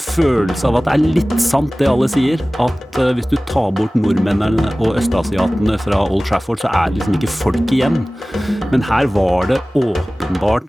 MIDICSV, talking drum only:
0, 0, Header, 1, 2, 480
1, 0, Start_track
1, 0, Tempo, 272232
1, 384, Time_signature, 12, 3, 24, 8
1, 9502, Tempo, 268456
1, 18757, End_track
2, 0, Start_track
2, 0, Title_t, "Talking drum"
2, 0, Program_c, 0, 116
2, 668, Note_on_c, 0, 53, 84
2, 1012, Note_off_c, 0, 53, 0
2, 1012, Note_on_c, 0, 53, 67
2, 1146, Note_on_c, 0, 51, 83
2, 1172, Note_off_c, 0, 53, 0
2, 1764, Note_off_c, 0, 51, 0
2, 1775, Note_on_c, 0, 60, 82
2, 1846, Note_on_c, 0, 58, 100
2, 1872, Note_off_c, 0, 60, 0
2, 2071, Note_on_c, 0, 56, 96
2, 2097, Note_off_c, 0, 58, 0
2, 2308, Note_on_c, 0, 58, 96
2, 2335, Note_off_c, 0, 56, 0
2, 3282, Note_on_c, 0, 56, 91
2, 3309, Note_off_c, 0, 58, 0
2, 3519, Note_off_c, 0, 56, 0
2, 3530, Note_on_c, 0, 56, 87
2, 3765, Note_on_c, 0, 53, 81
2, 3792, Note_off_c, 0, 56, 0
2, 4001, Note_on_c, 0, 51, 68
2, 4028, Note_off_c, 0, 53, 0
2, 4719, Note_off_c, 0, 51, 0
2, 7123, Note_on_c, 0, 58, 95
2, 7228, Note_off_c, 0, 58, 0
2, 7359, Note_on_c, 0, 56, 100
2, 7831, Note_on_c, 0, 53, 83
2, 7858, Note_off_c, 0, 56, 0
2, 8065, Note_on_c, 0, 51, 84
2, 8091, Note_off_c, 0, 53, 0
2, 8550, Note_on_c, 0, 53, 75
2, 8577, Note_off_c, 0, 51, 0
2, 8782, Note_on_c, 0, 58, 98
2, 8808, Note_off_c, 0, 53, 0
2, 9247, Note_on_c, 0, 56, 82
2, 9273, Note_off_c, 0, 58, 0
2, 9499, Note_on_c, 0, 58, 83
2, 9526, Note_off_c, 0, 56, 0
2, 9742, Note_on_c, 0, 56, 77
2, 9769, Note_off_c, 0, 58, 0
2, 11190, Note_off_c, 0, 56, 0
2, 12131, Note_on_c, 0, 53, 86
2, 12589, Note_off_c, 0, 53, 0
2, 12619, Note_on_c, 0, 51, 87
2, 13346, Note_on_c, 0, 58, 102
2, 13372, Note_off_c, 0, 51, 0
2, 13576, Note_off_c, 0, 58, 0
2, 13586, Note_on_c, 0, 56, 88
2, 13697, Note_off_c, 0, 56, 0
2, 13823, Note_on_c, 0, 58, 102
2, 14790, Note_on_c, 0, 56, 91
2, 14817, Note_off_c, 0, 58, 0
2, 15020, Note_off_c, 0, 56, 0
2, 15031, Note_on_c, 0, 56, 84
2, 15267, Note_on_c, 0, 53, 78
2, 15294, Note_off_c, 0, 56, 0
2, 15512, Note_on_c, 0, 51, 72
2, 15539, Note_off_c, 0, 53, 0
2, 16232, Note_off_c, 0, 51, 0
2, 18757, End_track
0, 0, End_of_file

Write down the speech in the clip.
følelse av at det er litt sant det alle sier. At uh, hvis du tar bort nordmennene og østasiatene fra Old Trafford, så er det liksom ikke folk igjen. Men her var det åpenbart